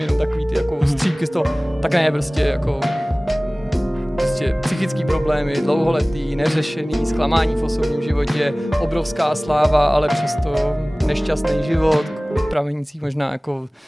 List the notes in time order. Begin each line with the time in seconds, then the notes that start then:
0.09 A#1 C3 D3 C4 A4, kick, closed hi-hat, shaker
0.55 A#4, closed hi-hat, shaker
0.83 A1, kick
0.99 snare, clap, closed hi-hat, shaker
1.40 C#5
1.45 A#1 D3 A3 C4 D5, kick, closed hi-hat, high woodblock, shaker
1.90 G3, closed hi-hat, shaker
2.20 A#1
2.36 A#1 D#5, kick, closed hi-hat, shaker
2.82 F5, snare, clap, closed hi-hat, shaker
3.11 kick
3.27 E1 D#5, closed hi-hat, shaker
3.72 D#1 G3 C4 D#4 F4, kick, closed hi-hat, shaker
4.18 C5, closed hi-hat, shaker
4.46 D1, kick
4.63 snare, clap, closed hi-hat, shaker
5.09 D#1 A#4, kick, closed hi-hat, high woodblock, shaker
5.55 G3 C4 F4, closed hi-hat, shaker
5.83 D#1
6.00 D#1, kick, closed hi-hat, shaker
6.46 snare, clap, closed hi-hat, shaker
6.91 G1 A#2 G3 A3 A#3 F4, closed hi-hat, shaker
7.36 A4, kick, closed hi-hat, shaker
7.82 A#4, closed hi-hat, shaker
8.10 G1, kick
8.27 snare, clap, closed hi-hat, shaker
8.72 F1 G3 D5, kick, closed hi-hat, high woodblock, shaker
9.19 closed hi-hat, shaker
9.47 G1
9.63 G1 D#5, kick, closed hi-hat, shaker
10.08 F5, snare, clap, closed hi-hat, shaker
10.38 kick
10.54 F#1 D#5, closed hi-hat, shaker
11.00 F1 D#3 G3 A3 C4 D#4 D5, kick, closed hi-hat, shaker
11.44 C5, closed hi-hat, shaker
11.74 D#1, kick
11.91 snare, clap, closed hi-hat, shaker
12.31 G#4
12.36 F1 A4, kick, closed hi-hat, high woodblock, shaker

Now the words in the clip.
jenom takový ty jako mm-hmm. střípky z toho, tak ne, prostě jako mm, prostě psychické problémy, dlouholetý, neřešený, zklamání v osobním životě, obrovská sláva, ale přesto nešťastný život, pramenící možná jako